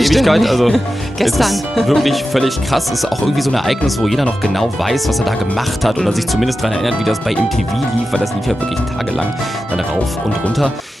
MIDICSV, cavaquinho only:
0, 0, Header, 1, 2, 480
1, 0, Start_track
1, 0, Tempo, 621118
1, 1500, Time_signature, 4, 2, 24, 8
1, 8347, End_track
2, 0, Start_track
2, 0, Title_t, "Cavaquinho"
2, 0, Program_c, 0, 24
2, 187, Note_on_c, 0, 77, 47
2, 193, Note_on_c, 0, 72, 41
2, 202, Note_on_c, 0, 69, 40
2, 294, Note_off_c, 0, 77, 0
2, 297, Note_off_c, 0, 72, 0
2, 299, Note_off_c, 0, 69, 0
2, 302, Note_on_c, 0, 62, 64
2, 308, Note_on_c, 0, 69, 66
2, 315, Note_on_c, 0, 72, 64
2, 317, Note_on_c, 0, 77, 74
2, 401, Note_off_c, 0, 77, 0
2, 410, Note_off_c, 0, 72, 0
2, 411, Note_off_c, 0, 62, 0
2, 411, Note_on_c, 0, 77, 51
2, 414, Note_off_c, 0, 69, 0
2, 419, Note_on_c, 0, 72, 48
2, 425, Note_on_c, 0, 69, 45
2, 526, Note_off_c, 0, 77, 0
2, 530, Note_off_c, 0, 72, 0
2, 533, Note_off_c, 0, 69, 0
2, 542, Note_on_c, 0, 62, 63
2, 549, Note_on_c, 0, 67, 68
2, 558, Note_on_c, 0, 71, 68
2, 560, Note_on_c, 0, 77, 70
2, 771, Note_off_c, 0, 62, 0
2, 775, Note_off_c, 0, 67, 0
2, 779, Note_off_c, 0, 71, 0
2, 779, Note_on_c, 0, 62, 51
2, 780, Note_off_c, 0, 77, 0
2, 784, Note_on_c, 0, 67, 49
2, 791, Note_on_c, 0, 71, 47
2, 798, Note_on_c, 0, 77, 56
2, 1130, Note_off_c, 0, 62, 0
2, 1132, Note_off_c, 0, 67, 0
2, 1136, Note_off_c, 0, 71, 0
2, 1139, Note_off_c, 0, 77, 0
2, 1148, Note_on_c, 0, 77, 47
2, 1158, Note_on_c, 0, 71, 39
2, 1165, Note_on_c, 0, 67, 37
2, 1253, Note_off_c, 0, 67, 0
2, 1254, Note_off_c, 0, 77, 0
2, 1257, Note_off_c, 0, 71, 0
2, 1258, Note_on_c, 0, 62, 69
2, 1262, Note_on_c, 0, 67, 66
2, 1266, Note_on_c, 0, 71, 72
2, 1271, Note_on_c, 0, 77, 72
2, 1359, Note_off_c, 0, 77, 0
2, 1368, Note_off_c, 0, 71, 0
2, 1369, Note_off_c, 0, 62, 0
2, 1369, Note_on_c, 0, 77, 45
2, 1371, Note_off_c, 0, 67, 0
2, 1377, Note_on_c, 0, 71, 44
2, 1385, Note_on_c, 0, 67, 40
2, 1485, Note_off_c, 0, 77, 0
2, 1489, Note_off_c, 0, 71, 0
2, 1493, Note_off_c, 0, 67, 0
2, 1505, Note_on_c, 0, 64, 66
2, 1508, Note_on_c, 0, 71, 74
2, 1515, Note_on_c, 0, 72, 73
2, 1522, Note_on_c, 0, 76, 70
2, 1733, Note_off_c, 0, 64, 0
2, 1734, Note_off_c, 0, 71, 0
2, 1738, Note_off_c, 0, 72, 0
2, 1741, Note_off_c, 0, 76, 0
2, 1741, Note_on_c, 0, 64, 45
2, 1748, Note_on_c, 0, 71, 45
2, 1752, Note_on_c, 0, 72, 46
2, 1756, Note_on_c, 0, 76, 52
2, 1846, Note_off_c, 0, 64, 0
2, 1846, Note_off_c, 0, 71, 0
2, 1852, Note_off_c, 0, 72, 0
2, 1855, Note_off_c, 0, 76, 0
2, 1855, Note_on_c, 0, 64, 62
2, 1855, Note_on_c, 0, 71, 70
2, 1861, Note_on_c, 0, 72, 77
2, 1864, Note_on_c, 0, 76, 77
2, 1927, Note_off_c, 0, 64, 0
2, 1928, Note_off_c, 0, 71, 0
2, 1930, Note_off_c, 0, 72, 0
2, 1932, Note_off_c, 0, 76, 0
2, 2106, Note_on_c, 0, 76, 47
2, 2117, Note_on_c, 0, 72, 43
2, 2125, Note_on_c, 0, 71, 35
2, 2214, Note_off_c, 0, 76, 0
2, 2218, Note_off_c, 0, 71, 0
2, 2219, Note_off_c, 0, 72, 0
2, 2220, Note_on_c, 0, 64, 63
2, 2227, Note_on_c, 0, 71, 67
2, 2232, Note_on_c, 0, 72, 72
2, 2238, Note_on_c, 0, 76, 81
2, 2324, Note_off_c, 0, 76, 0
2, 2330, Note_off_c, 0, 64, 0
2, 2334, Note_off_c, 0, 71, 0
2, 2334, Note_on_c, 0, 76, 50
2, 2336, Note_off_c, 0, 72, 0
2, 2344, Note_on_c, 0, 72, 41
2, 2352, Note_on_c, 0, 71, 39
2, 2447, Note_off_c, 0, 76, 0
2, 2453, Note_off_c, 0, 72, 0
2, 2456, Note_off_c, 0, 71, 0
2, 2460, Note_on_c, 0, 64, 62
2, 2465, Note_on_c, 0, 71, 67
2, 2472, Note_on_c, 0, 72, 74
2, 2478, Note_on_c, 0, 76, 72
2, 2683, Note_off_c, 0, 64, 0
2, 2690, Note_off_c, 0, 71, 0
2, 2692, Note_on_c, 0, 64, 47
2, 2696, Note_off_c, 0, 72, 0
2, 2699, Note_off_c, 0, 76, 0
2, 2699, Note_on_c, 0, 71, 50
2, 2707, Note_on_c, 0, 72, 54
2, 2709, Note_on_c, 0, 76, 56
2, 3047, Note_off_c, 0, 64, 0
2, 3050, Note_off_c, 0, 71, 0
2, 3054, Note_off_c, 0, 72, 0
2, 3055, Note_off_c, 0, 76, 0
2, 3065, Note_on_c, 0, 76, 47
2, 3072, Note_on_c, 0, 72, 46
2, 3080, Note_on_c, 0, 71, 38
2, 3169, Note_off_c, 0, 71, 0
2, 3171, Note_on_c, 0, 64, 62
2, 3173, Note_off_c, 0, 76, 0
2, 3176, Note_off_c, 0, 72, 0
2, 3178, Note_on_c, 0, 71, 72
2, 3185, Note_on_c, 0, 72, 72
2, 3188, Note_on_c, 0, 76, 71
2, 3285, Note_off_c, 0, 76, 0
2, 3286, Note_off_c, 0, 64, 0
2, 3290, Note_off_c, 0, 71, 0
2, 3293, Note_off_c, 0, 72, 0
2, 3294, Note_on_c, 0, 76, 51
2, 3303, Note_on_c, 0, 72, 44
2, 3311, Note_on_c, 0, 71, 40
2, 3408, Note_off_c, 0, 76, 0
2, 3412, Note_off_c, 0, 72, 0
2, 3416, Note_off_c, 0, 71, 0
2, 3417, Note_on_c, 0, 66, 64
2, 3425, Note_on_c, 0, 69, 66
2, 3428, Note_on_c, 0, 72, 70
2, 3435, Note_on_c, 0, 76, 74
2, 3641, Note_off_c, 0, 66, 0
2, 3648, Note_off_c, 0, 69, 0
2, 3650, Note_on_c, 0, 66, 48
2, 3655, Note_off_c, 0, 72, 0
2, 3657, Note_on_c, 0, 69, 49
2, 3658, Note_off_c, 0, 76, 0
2, 3662, Note_on_c, 0, 72, 51
2, 3666, Note_on_c, 0, 76, 50
2, 3766, Note_off_c, 0, 66, 0
2, 3769, Note_off_c, 0, 69, 0
2, 3772, Note_off_c, 0, 72, 0
2, 3774, Note_off_c, 0, 76, 0
2, 3777, Note_on_c, 0, 66, 68
2, 3777, Note_on_c, 0, 69, 72
2, 3781, Note_on_c, 0, 72, 72
2, 3785, Note_on_c, 0, 76, 70
2, 3849, Note_off_c, 0, 66, 0
2, 3849, Note_off_c, 0, 69, 0
2, 3851, Note_off_c, 0, 72, 0
2, 3853, Note_off_c, 0, 76, 0
2, 4028, Note_on_c, 0, 76, 47
2, 4039, Note_on_c, 0, 72, 45
2, 4041, Note_on_c, 0, 69, 36
2, 4133, Note_off_c, 0, 69, 0
2, 4134, Note_on_c, 0, 66, 62
2, 4135, Note_off_c, 0, 76, 0
2, 4137, Note_off_c, 0, 72, 0
2, 4142, Note_on_c, 0, 69, 63
2, 4146, Note_on_c, 0, 72, 70
2, 4153, Note_on_c, 0, 76, 70
2, 4238, Note_off_c, 0, 76, 0
2, 4247, Note_on_c, 0, 76, 46
2, 4248, Note_off_c, 0, 66, 0
2, 4248, Note_off_c, 0, 72, 0
2, 4252, Note_off_c, 0, 69, 0
2, 4257, Note_on_c, 0, 72, 45
2, 4265, Note_on_c, 0, 69, 39
2, 4365, Note_off_c, 0, 76, 0
2, 4369, Note_off_c, 0, 72, 0
2, 4373, Note_off_c, 0, 69, 0
2, 4381, Note_on_c, 0, 63, 62
2, 4387, Note_on_c, 0, 69, 68
2, 4388, Note_on_c, 0, 71, 70
2, 4394, Note_on_c, 0, 75, 70
2, 4602, Note_off_c, 0, 63, 0
2, 4608, Note_off_c, 0, 69, 0
2, 4611, Note_on_c, 0, 63, 43
2, 4615, Note_off_c, 0, 71, 0
2, 4618, Note_off_c, 0, 75, 0
2, 4618, Note_on_c, 0, 69, 49
2, 4625, Note_on_c, 0, 71, 48
2, 4629, Note_on_c, 0, 75, 49
2, 4967, Note_off_c, 0, 63, 0
2, 4970, Note_off_c, 0, 69, 0
2, 4974, Note_off_c, 0, 71, 0
2, 4976, Note_off_c, 0, 75, 0
2, 4986, Note_on_c, 0, 75, 46
2, 4994, Note_on_c, 0, 71, 43
2, 5001, Note_on_c, 0, 69, 40
2, 5089, Note_on_c, 0, 63, 67
2, 5090, Note_off_c, 0, 69, 0
2, 5093, Note_off_c, 0, 71, 0
2, 5094, Note_off_c, 0, 75, 0
2, 5100, Note_on_c, 0, 69, 69
2, 5102, Note_on_c, 0, 71, 69
2, 5109, Note_on_c, 0, 75, 73
2, 5195, Note_off_c, 0, 75, 0
2, 5204, Note_off_c, 0, 71, 0
2, 5204, Note_on_c, 0, 75, 43
2, 5206, Note_off_c, 0, 63, 0
2, 5211, Note_off_c, 0, 69, 0
2, 5213, Note_on_c, 0, 71, 42
2, 5221, Note_on_c, 0, 69, 36
2, 5324, Note_off_c, 0, 75, 0
2, 5328, Note_off_c, 0, 71, 0
2, 5330, Note_on_c, 0, 62, 59
2, 5332, Note_off_c, 0, 69, 0
2, 5338, Note_on_c, 0, 67, 65
2, 5341, Note_on_c, 0, 71, 69
2, 5347, Note_on_c, 0, 76, 67
2, 5563, Note_off_c, 0, 62, 0
2, 5570, Note_off_c, 0, 67, 0
2, 5572, Note_off_c, 0, 71, 0
2, 5572, Note_on_c, 0, 62, 47
2, 5575, Note_off_c, 0, 76, 0
2, 5579, Note_on_c, 0, 67, 46
2, 5586, Note_on_c, 0, 71, 47
2, 5591, Note_on_c, 0, 76, 51
2, 5678, Note_off_c, 0, 62, 0
2, 5683, Note_off_c, 0, 67, 0
2, 5684, Note_off_c, 0, 71, 0
2, 5687, Note_on_c, 0, 62, 62
2, 5688, Note_off_c, 0, 76, 0
2, 5692, Note_on_c, 0, 67, 76
2, 5693, Note_on_c, 0, 71, 69
2, 5697, Note_on_c, 0, 76, 72
2, 5764, Note_off_c, 0, 62, 0
2, 5767, Note_off_c, 0, 67, 0
2, 5767, Note_off_c, 0, 71, 0
2, 5769, Note_off_c, 0, 76, 0
2, 5939, Note_on_c, 0, 76, 50
2, 5950, Note_on_c, 0, 71, 39
2, 5956, Note_on_c, 0, 67, 38
2, 6048, Note_off_c, 0, 67, 0
2, 6051, Note_off_c, 0, 76, 0
2, 6052, Note_on_c, 0, 62, 68
2, 6055, Note_off_c, 0, 71, 0
2, 6058, Note_on_c, 0, 67, 72
2, 6064, Note_on_c, 0, 71, 71
2, 6066, Note_on_c, 0, 76, 69
2, 6158, Note_off_c, 0, 76, 0
2, 6166, Note_off_c, 0, 71, 0
2, 6167, Note_off_c, 0, 62, 0
2, 6167, Note_on_c, 0, 76, 52
2, 6170, Note_off_c, 0, 67, 0
2, 6176, Note_on_c, 0, 71, 45
2, 6184, Note_on_c, 0, 67, 41
2, 6285, Note_off_c, 0, 76, 0
2, 6289, Note_off_c, 0, 71, 0
2, 6293, Note_off_c, 0, 67, 0
2, 6301, Note_on_c, 0, 62, 62
2, 6309, Note_on_c, 0, 67, 71
2, 6316, Note_on_c, 0, 71, 65
2, 6318, Note_on_c, 0, 76, 66
2, 6532, Note_off_c, 0, 62, 0
2, 6536, Note_off_c, 0, 67, 0
2, 6540, Note_off_c, 0, 71, 0
2, 6540, Note_off_c, 0, 76, 0
2, 6541, Note_on_c, 0, 62, 46
2, 6548, Note_on_c, 0, 67, 48
2, 6553, Note_on_c, 0, 71, 50
2, 6558, Note_on_c, 0, 76, 51
2, 6892, Note_off_c, 0, 62, 0
2, 6895, Note_off_c, 0, 67, 0
2, 6898, Note_off_c, 0, 71, 0
2, 6900, Note_off_c, 0, 76, 0
2, 6910, Note_on_c, 0, 76, 44
2, 6917, Note_on_c, 0, 71, 42
2, 6926, Note_on_c, 0, 67, 39
2, 7014, Note_off_c, 0, 67, 0
2, 7016, Note_off_c, 0, 76, 0
2, 7017, Note_on_c, 0, 62, 69
2, 7020, Note_off_c, 0, 71, 0
2, 7024, Note_on_c, 0, 67, 66
2, 7030, Note_on_c, 0, 71, 71
2, 7033, Note_on_c, 0, 76, 73
2, 7120, Note_off_c, 0, 76, 0
2, 7128, Note_off_c, 0, 71, 0
2, 7129, Note_on_c, 0, 76, 48
2, 7130, Note_off_c, 0, 62, 0
2, 7133, Note_off_c, 0, 67, 0
2, 7137, Note_on_c, 0, 71, 40
2, 7144, Note_on_c, 0, 67, 43
2, 7246, Note_off_c, 0, 76, 0
2, 7250, Note_off_c, 0, 71, 0
2, 7253, Note_off_c, 0, 67, 0
2, 7267, Note_on_c, 0, 69, 69
2, 7276, Note_on_c, 0, 72, 69
2, 7280, Note_on_c, 0, 76, 69
2, 7283, Note_on_c, 0, 79, 72
2, 7489, Note_off_c, 0, 69, 0
2, 7498, Note_off_c, 0, 76, 0
2, 7498, Note_on_c, 0, 69, 43
2, 7499, Note_off_c, 0, 72, 0
2, 7502, Note_off_c, 0, 79, 0
2, 7507, Note_on_c, 0, 72, 53
2, 7507, Note_on_c, 0, 76, 52
2, 7513, Note_on_c, 0, 79, 51
2, 7610, Note_off_c, 0, 69, 0
2, 7615, Note_off_c, 0, 72, 0
2, 7615, Note_off_c, 0, 76, 0
2, 7617, Note_off_c, 0, 79, 0
2, 7619, Note_on_c, 0, 69, 65
2, 7624, Note_on_c, 0, 72, 75
2, 7627, Note_on_c, 0, 76, 77
2, 7628, Note_on_c, 0, 79, 78
2, 7690, Note_off_c, 0, 69, 0
2, 7692, Note_off_c, 0, 72, 0
2, 7694, Note_off_c, 0, 76, 0
2, 7695, Note_off_c, 0, 79, 0
2, 7871, Note_on_c, 0, 79, 46
2, 7880, Note_on_c, 0, 76, 40
2, 7887, Note_on_c, 0, 72, 42
2, 7973, Note_off_c, 0, 72, 0
2, 7976, Note_off_c, 0, 79, 0
2, 7976, Note_on_c, 0, 69, 70
2, 7979, Note_off_c, 0, 76, 0
2, 7982, Note_on_c, 0, 72, 67
2, 7988, Note_on_c, 0, 76, 78
2, 7991, Note_on_c, 0, 79, 80
2, 8081, Note_off_c, 0, 79, 0
2, 8089, Note_off_c, 0, 69, 0
2, 8090, Note_off_c, 0, 76, 0
2, 8090, Note_on_c, 0, 79, 45
2, 8092, Note_off_c, 0, 72, 0
2, 8100, Note_on_c, 0, 76, 46
2, 8107, Note_on_c, 0, 72, 41
2, 8206, Note_off_c, 0, 79, 0
2, 8211, Note_off_c, 0, 76, 0
2, 8215, Note_off_c, 0, 72, 0
2, 8215, Note_on_c, 0, 66, 64
2, 8224, Note_on_c, 0, 69, 61
2, 8227, Note_on_c, 0, 72, 68
2, 8230, Note_on_c, 0, 74, 80
2, 8347, Note_off_c, 0, 66, 0
2, 8347, Note_off_c, 0, 69, 0
2, 8347, Note_off_c, 0, 72, 0
2, 8347, Note_off_c, 0, 74, 0
2, 8347, End_track
0, 0, End_of_file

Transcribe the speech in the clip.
Ewigkeit? Also Gestern. Es ist wirklich völlig krass. Es ist auch irgendwie so ein Ereignis, wo jeder noch genau weiß, was er da gemacht hat oder Mhm. sich zumindest daran erinnert, wie das bei MTV lief, weil das lief ja wirklich tagelang dann rauf und runter.